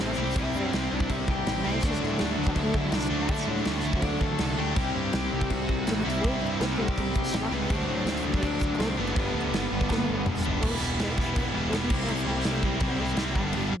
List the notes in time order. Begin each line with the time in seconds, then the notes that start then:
Already playing: C3 G3 C4 E4 G4
0.00 A1 C3 G3 C4 C5
0.16 C2 C3 G3 C4 E4 G4
0.35 C2 C3 G3 C4 E4 G4 E5, kick, crash
0.55 G2 C4 C5
0.73 C2, snare, crash
0.90 C2 C3 G3 C4 D4 D5
1.00 kick
1.10 C2 E4 E5, kick, crash
1.28 C2 G4 G5, kick
1.45 A1 C3 G3 C4, snare, crash
1.64 C2 C3 G3 C4 E4 G4 C5
1.80 D2 D3 F#3 A3 D4, kick, crash
1.85 D4 F#4 D5
2.04 A2
2.19 D2, snare, crash
2.36 D2 D3 A3 D4
2.47 kick
2.56 D2 E4 E5, kick, crash
2.74 D2 E4 E5, kick
2.91 C2 D3 A3 D4 D5, snare, crash
3.10 D2 D3 F#3 A3 D4 F#4
3.27 D2 D3 F#3 A3 D4 E4 E5, kick, crash
3.32 D4 F#4
3.47 A2 D4 D5
3.65 D2, snare, crash
3.82 D2 D3 A3 D4 E4 E5
3.93 kick
4.02 D2 D4 D5, kick, crash
4.21 D2 A4 A5, kick
4.39 C2 D3 A3 A4 A5, snare, crash
4.43 D4
4.58 D2 D3 F#3 A3 D4 F#4 G4 G5
4.75 C2 C3 G3 C4 E4, kick, crash
4.79 C4
4.95 G2
5.13 C2, snare, crash
5.31 C2 C3 G3 C4
5.41 kick
5.50 C2 F#4 F#5, kick, crash
5.69 C2, kick
5.85 A1 C3 G3 C4, snare, crash
6.05 C2 C3 G3 C4 E4 E5
6.22 C2 C3 G3 C4 E4, kick, crash
6.42 G2
6.60 C2, snare, crash
6.77 C2 C3 G3 C4 G4 G5
6.88 kick
6.98 C2, kick, crash
7.16 C2, kick
7.33 A1 C3 G3 C4, snare, crash
7.51 C#2 G3 B3 C4 E4 B4
7.55 C3
7.69 D2 D3 F#3 A3 C4 D4 C5, kick, crash
7.87 A2
8.05 D2, snare, crash
8.24 D2 D3 A3 D4
8.34 kick
8.42 D2 D4 D5, kick, crash
8.61 D2, kick
8.78 C2 D3 A3 C4 D4 C5, snare, crash
8.97 F#1 D3 F#3 A3 B3 D4 B4
9.14 G1 G2 D3 G3 B3 D4, kick, crash
9.19 G3
9.34 D2
9.51 G1, snare, crash
9.71 G1 G2 D3 G3
9.81 kick
9.90 G1, kick, snare
10.08 G1
10.25 E1 G2 D3 G3, mid tom
10.45 G1 G2 D3 G3 B3 D4, floor tom
10.62 E1 E3 G3 B3 E4, kick, crash
10.80 E1 E3 G3 B3 E4
10.98 E1 E3 G3 B3 E4, snare, crash
11.18 E3 G3 B3 E4, kick
11.36 E1 E3 G3 B3 E4, kick, crash
11.53 E1 E3 G3 B3 E4
11.71 E1 E3 G3 B3 E4, snare, crash
11.89 C2 C3 G3 C4 E4, kick, crash
12.08 C2 C3 G3 C4 E4, crash
12.26 C2 C3 G3 C4 E4
12.45 C2 C3 G3 C4 E4, snare, crash
12.63 C2 C3 G3 C4 E4, kick
12.80 C2 C3 G3 C4 E4, kick, crash
12.99 C2 C3 G3 C4 E4
13.16 C2 C3 G3 C4 E4, snare, crash
13.36 G1 G2 D3 G3 B3 D4, kick
13.52 G1 G2 D3 G3 B3 D4, crash
13.71 G1 G2 D3 G3 B3 D4